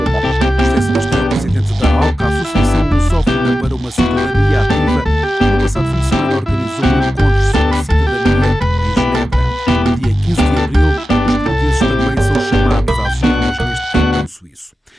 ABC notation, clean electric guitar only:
X:1
M:4/4
L:1/8
Q:1/4=168
K:G
V:1 name="Clean electric guitar"
z [CEG] [CEG] [CEG] z2 [B,DG] z | z2 [B,DG] z3 [B,DG] z | z2 [B,EG] z3 [B,EF] z | z2 [B,DG] z3 [B,DG] z |
z2 [CEG] z3 [CEG] z | z2 [B,DG] z3 [B,DG] z | z2 [B,EG] z3 [B,EG] z | z2 [B,DG] z3 [B,DG] z |
z2 [CEG] z3 [B,DG] z | z2 [B,DF] z3 [B,DF] z |]